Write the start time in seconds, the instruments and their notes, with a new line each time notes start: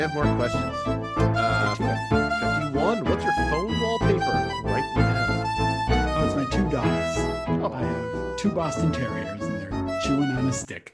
Already playing: bandoneon G5, violin G5
0.21 double bass A1, grand piano A1 A2 E3 A3 C4 A4, string section C4 E4 A4, violin E5, bandoneon E5
0.38 violin E5, bandoneon E5
0.53 double bass E1, grand piano E1 E2 E3 A3 C4 A4, string section C4 E4 A4
0.69 violin D5, bandoneon D5
0.85 grand piano A1 A2 E3 A3 C4 A4, double bass A1, string section C4 E4 A4, violin E5, bandoneon E5
1.03 violin D5, bandoneon D5
1.16 grand piano A1 A2 F3 A3 C4 A4, double bass A1, string section C4 F4 A4, violin C5, bandoneon C5
1.34 violin F5, bandoneon F5
1.48 grand piano A1 A2 F3 A3 C4 A4, double bass A1, string section C4 F4 A4
1.66 violin C6, bandoneon C6
1.79 grand piano A1 A2 F3 A3 C4 A4, double bass A1, string section C4 F4 A4, bandoneon A5, violin A5
1.86 violin G5, bandoneon G5
1.95 bandoneon A5, violin A5
2.11 double bass D2, grand piano D2 D3 F3 A3 D4 A4, string section D4 F4 A4, violin F5, bandoneon F5
2.29 violin F5, bandoneon F5
2.41 grand piano A1 A2 F3 A3 D4 A4, double bass A1, string section D4 F4 A4
2.61 bandoneon E5, violin E5
2.73 grand piano D2 D3 F3 A3 D4 A4, double bass D2, string section D4 F4 A4, violin F5, bandoneon F5
2.91 violin E5, bandoneon E5
3.05 grand piano E2 E3 G#3 B3 G#4, double bass E2, string section B3 E4 G#4, violin D5, bandoneon D5
3.22 violin G#5, bandoneon G#5
3.37 double bass B1, grand piano B1 B2 E3 G#3 B3 G#4, string section B3 E4 G#4
3.54 violin C6, bandoneon C6
3.69 double bass E2, grand piano E2 E3 G#3 B3 G#4, string section B3 E4 G#4, violin B5
3.73 bandoneon B5
4.01 grand piano A1 A2 E3 A3 C4 G4, double bass A1, string section C4 G4 A4, violin G5
4.05 bandoneon G5
4.18 violin G5, bandoneon G5
4.33 double bass E1, grand piano E1 E2 E3 A3 C4 G4, string section C4 G4 A4
4.50 violin B5, bandoneon B5
4.64 grand piano A1 A2 E3 A3 C4 G4, double bass A1, string section C4 G4 A4, bandoneon A5, violin A5
4.96 double bass A1, grand piano A1 A2 F3 A3 C4 A4, string section C4 F4 A4, violin F5, bandoneon F5
5.13 violin F5, bandoneon F5
5.26 double bass A1, grand piano A1 A2 F3 A3 C4 A4, string section C4 F4 A4
5.44 violin A5, bandoneon A5
5.57 double bass A1, grand piano A1 A2 F3 A3 C4 A4, string section C4 F4 A4
5.88 double bass B1, grand piano B1 B2 D#3 A3 B3 F#4, string section B3 D#4 A4, violin F#5, bandoneon F#5
6.06 bandoneon D#5, violin D#5
6.20 double bass F#1, grand piano F#1 F#2 D#3 A3 B3 F#4, string section B3 D#4 A4
6.37 bandoneon D#5, violin D#5
6.51 double bass B1, grand piano B1 B2 D#3 A3 B3 F#4, string section B3 D#4 A4, violin C#5, bandoneon C#5
6.67 violin D#5, bandoneon D#5
6.82 double bass E2, grand piano E2 E3 G#3 B3 G#4, string section B3 E4 G#4, violin E5, bandoneon E5
7.14 double bass B1, grand piano B1 B2 E3 G#3 B3 G#4, string section B3 E4 G#4
7.46 double bass E2, grand piano E2 E3 G#3 B3 G#4, string section B3 E4 G#4
7.79 grand piano E2 E3 G3 B3 G4, double bass E2, violin B4, bandoneon B4
8.13 double bass B1, grand piano B1 B2 E3 G3 B3 G4
8.44 grand piano E2 E3 G3 B3 G4, double bass E2, violin D#5, bandoneon D#5
8.59 double bass D2, violin E5, bandoneon E5
8.66 grand piano C#2 D2
8.73 grand piano D#2 E2 E3 A3 C#4 A4
8.77 double bass E2
8.92 violin C#5, bandoneon C#5
9.08 grand piano E2 E3 A3 C#4 A4, double bass E2
9.24 violin E5, bandoneon E5
9.39 double bass E2, grand piano E2 E3 A3 C#4 A4, violin C#5, bandoneon C#5
9.71 double bass F#1, grand piano F#2 F#3 A3 C#4 A4, violin D#5, bandoneon D#5
9.88 bandoneon E5, violin E5
10.04 double bass C#2, grand piano C#2 C#3 F#3 A3 C#4 A4
10.20 violin F#5, bandoneon F#5
10.36 double bass F#1, grand piano F#2 F#3 A3 C#4 A4, violin D#5, bandoneon D#5
10.52 double bass A1, violin C#5, bandoneon C#5
10.57 grand piano G#1
10.61 grand piano A1